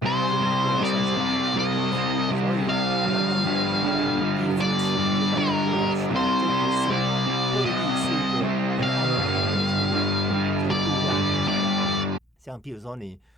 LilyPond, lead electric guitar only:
\new Staff \with { instrumentName = "Lead electric guitar" } { \time 4/4 \key c \dorian \tempo 4 = 79 c''4 d''4 ees''4 r8 f''8~ | f''2 d''4 bes'8. r16 | c''4 d''4 ees''4 r8 f''8~ | f''2 d''4 d''8. r16 | }